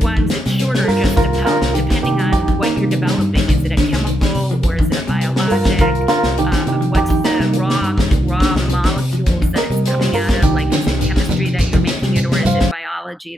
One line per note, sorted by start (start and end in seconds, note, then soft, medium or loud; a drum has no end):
0.00 0.27 F2 medium
0.00 0.27 A#3 medium
0.00 0.28 D#4 loud
0.00 kick medium
0.00 closed hi-hat medium
0.17 0.36 D#3 medium
0.17 kick medium
0.30 snare medium
0.30 closed hi-hat medium
0.45 0.84 C3 medium
0.45 0.65 G3 medium
0.45 snare soft
0.45 closed hi-hat soft
0.59 snare soft
0.59 closed hi-hat medium
0.75 0.94 G3 medium
0.75 snare medium
0.84 1.15 F4 medium
0.84 0.88 A4 medium
0.88 1.14 G2 medium
0.88 1.16 A#4 loud
0.88 snare soft
0.88 open hi-hat medium
1.04 1.13 D#3 medium
1.04 kick medium
1.04 snare medium
1.04 closed hi-hat soft
1.17 1.43 C2 loud
1.17 1.36 D#3 medium
1.17 1.43 F4 medium
1.17 1.44 A#4 medium
1.17 kick loud
1.17 snare soft
1.17 closed hi-hat medium
1.33 snare soft
1.33 closed hi-hat soft
1.45 1.65 D3 medium
1.45 1.72 F4 medium
1.45 1.74 A#4 medium
1.45 snare medium
1.45 closed hi-hat soft
1.62 1.87 C2 medium
1.62 snare medium
1.73 1.85 D#3 medium
1.73 2.01 D#4 medium
1.73 2.02 G4 medium
1.73 closed hi-hat medium
1.90 2.09 D#3 medium
1.90 kick medium
1.90 snare medium
1.90 closed hi-hat soft
2.01 2.30 C3 medium
2.01 2.90 D#3 medium
2.01 2.61 A#3 soft
2.01 2.90 D4 medium
2.01 2.30 D#4 medium
2.01 2.31 G4 medium
2.01 closed hi-hat soft
2.19 2.38 G3 medium
2.19 closed hi-hat soft
2.32 2.59 F2 loud
2.32 2.60 D#4 medium
2.32 2.61 G4 medium
2.32 kick medium
2.32 closed hi-hat medium
2.48 2.67 D#3 medium
2.48 kick medium
2.48 closed hi-hat soft
2.62 2.90 A#3 medium
2.62 4.32 D#4 medium
2.62 snare medium
2.62 closed hi-hat medium
2.76 3.15 C3 medium
2.76 2.95 G3 medium
2.76 closed hi-hat soft
2.91 3.17 D#3 soft
2.91 3.17 A#3 soft
2.91 3.17 D4 medium
2.91 closed hi-hat medium
3.06 3.25 G3 medium
3.06 snare medium
3.06 closed hi-hat soft
3.18 3.45 G2 medium
3.18 closed hi-hat soft
3.34 3.43 D#3 medium
3.34 kick medium
3.34 snare medium
3.34 closed hi-hat soft
3.48 3.75 C2 medium
3.48 4.31 D#3 medium
3.48 3.67 D#3 medium
3.48 4.31 A#3 soft
3.48 4.31 D4 medium
3.48 kick medium
3.48 closed hi-hat medium
3.65 closed hi-hat soft
3.77 3.96 D3 medium
3.77 kick medium
3.77 snare medium
3.77 closed hi-hat soft
3.92 4.18 C2 medium
3.92 snare medium
3.92 closed hi-hat soft
4.06 4.16 D#3 medium
4.06 closed hi-hat medium
4.21 4.41 D#3 medium
4.21 kick medium
4.21 snare medium
4.21 closed hi-hat soft
4.35 4.61 C3 medium
4.35 open hi-hat medium
4.50 4.70 F3 medium
4.50 closed hi-hat soft
4.63 4.89 F2 loud
4.63 kick medium
4.63 closed hi-hat medium
4.79 4.99 D#3 medium
4.79 kick medium
4.92 snare medium
4.92 closed hi-hat medium
5.07 5.47 C3 loud
5.07 5.27 G3 medium
5.07 closed hi-hat soft
5.21 closed hi-hat medium
5.36 5.56 G3 medium
5.36 snare medium
5.48 5.77 G2 medium
5.48 5.78 F4 medium
5.48 5.51 A4 medium
5.48 open hi-hat medium
5.52 5.80 A#4 loud
5.65 5.75 D#3 medium
5.65 kick medium
5.65 snare medium
5.65 closed hi-hat soft
5.78 6.05 C2 loud
5.78 5.98 D#3 medium
5.78 6.07 F4 medium
5.78 6.08 A#4 medium
5.78 kick loud
5.78 snare soft
5.78 closed hi-hat medium
5.95 closed hi-hat soft
6.08 6.27 D3 medium
6.08 6.35 F4 medium
6.08 6.37 A#4 loud
6.08 snare medium
6.08 closed hi-hat soft
6.23 6.50 C2 medium
6.23 snare medium
6.37 6.48 D#3 medium
6.37 6.65 D#4 medium
6.37 6.66 G4 medium
6.37 closed hi-hat medium
6.52 6.72 D#3 medium
6.52 kick medium
6.52 snare medium
6.52 closed hi-hat soft
6.66 6.93 C3 medium
6.66 7.06 D#3 medium
6.66 7.06 A#3 soft
6.66 7.06 D4 medium
6.66 6.94 D#4 medium
6.66 6.95 G4 medium
6.66 closed hi-hat soft
6.81 7.00 F3 medium
6.81 closed hi-hat soft
6.94 7.21 F2 medium
6.94 7.23 D#4 medium
6.94 7.25 G4 medium
6.94 kick medium
6.94 closed hi-hat medium
7.09 7.29 D#3 medium
7.09 kick medium
7.09 closed hi-hat soft
7.24 7.51 A#3 medium
7.24 8.95 D#4 loud
7.24 snare medium
7.24 closed hi-hat medium
7.39 7.78 C3 medium
7.39 7.58 G3 medium
7.39 snare soft
7.39 closed hi-hat soft
7.53 7.79 D#3 soft
7.53 7.79 A#3 soft
7.53 7.79 D4 medium
7.53 closed hi-hat medium
7.70 snare medium
7.70 closed hi-hat soft
7.81 8.08 G2 medium
7.81 closed hi-hat soft
7.97 8.06 D#3 medium
7.97 kick medium
7.97 snare medium
7.97 closed hi-hat soft
8.10 8.37 C2 medium
8.10 8.51 D#3 medium
8.10 8.51 A#3 medium
8.10 8.51 D4 medium
8.10 muted clean electric guitar stroke medium
8.10 kick loud
8.10 closed hi-hat medium
8.28 closed hi-hat soft
8.40 8.59 D3 medium
8.40 kick medium
8.40 snare medium
8.40 closed hi-hat soft
8.54 8.81 C2 medium
8.54 snare medium
8.54 closed hi-hat soft
8.68 8.78 C3 medium
8.68 closed hi-hat medium
8.84 9.04 D#3 medium
8.84 kick medium
8.84 snare medium
8.84 closed hi-hat soft
8.96 9.23 C3 medium
8.96 open hi-hat medium
9.13 9.32 F3 medium
9.13 closed hi-hat soft
9.26 9.53 F2 loud
9.26 9.53 D#3 soft
9.26 9.53 A#3 soft
9.26 9.54 D4 medium
9.26 kick medium
9.26 snare soft
9.26 closed hi-hat medium
9.42 9.61 D#3 medium
9.42 kick medium
9.54 9.84 A#4 medium
9.54 9.58 D5 medium
9.54 9.85 D#5 medium
9.54 snare medium
9.54 closed hi-hat medium
9.70 10.09 C3 medium
9.70 9.90 G3 medium
9.70 closed hi-hat soft
9.85 10.13 G4 medium
9.85 10.14 C5 medium
9.85 snare soft
9.85 closed hi-hat medium
10.00 10.19 G3 medium
10.00 snare medium
10.13 10.39 G2 medium
10.13 10.41 F4 medium
10.13 10.42 A#4 medium
10.13 open hi-hat medium
10.29 muted clean electric guitar stroke medium
10.29 kick medium
10.29 snare medium
10.29 closed hi-hat soft
10.42 10.68 C2 medium
10.42 10.61 D#3 medium
10.42 12.70 D#3 medium
10.42 12.71 A#3 soft
10.42 12.71 D4 medium
10.42 12.13 D#4 medium
10.42 12.13 G4 loud
10.42 kick medium
10.42 closed hi-hat medium
10.42 shekere loud
10.58 closed hi-hat soft
10.58 shekere soft
10.72 10.91 D3 medium
10.72 snare medium
10.72 closed hi-hat soft
10.72 high conga medium
10.72 shekere medium
10.87 11.13 C2 medium
10.87 snare medium
10.87 shekere soft
10.99 11.10 D#3 medium
10.99 closed hi-hat medium
10.99 shekere medium
11.16 11.35 D#3 medium
11.16 kick medium
11.16 snare medium
11.16 closed hi-hat soft
11.16 shekere soft
11.29 11.55 C3 medium
11.29 closed hi-hat soft
11.29 high conga medium
11.29 low conga medium
11.29 shekere medium
11.45 11.64 F3 medium
11.45 closed hi-hat soft
11.45 shekere soft
11.58 11.84 F2 loud
11.58 kick medium
11.58 snare soft
11.58 closed hi-hat medium
11.58 shekere loud
11.73 11.93 D#3 medium
11.73 kick medium
11.73 closed hi-hat soft
11.73 high conga medium
11.73 low conga medium
11.73 shekere soft
11.87 snare medium
11.87 closed hi-hat medium
11.87 shekere medium
12.02 12.41 C3 loud
12.02 12.22 G3 medium
12.02 snare soft
12.02 closed hi-hat soft
12.02 shekere soft
12.15 closed hi-hat medium
12.15 shekere medium
12.32 12.51 G3 medium
12.32 snare medium
12.32 closed hi-hat soft
12.32 high conga medium
12.32 shekere soft
12.43 12.71 G2 medium
12.43 12.71 C5 medium
12.43 12.47 E5 medium
12.43 12.71 F5 medium
12.43 closed hi-hat soft
12.43 high conga medium
12.43 low conga medium
12.43 shekere medium
12.60 12.70 D#3 medium
12.60 kick medium
12.60 snare medium
12.60 closed hi-hat soft
12.60 shekere soft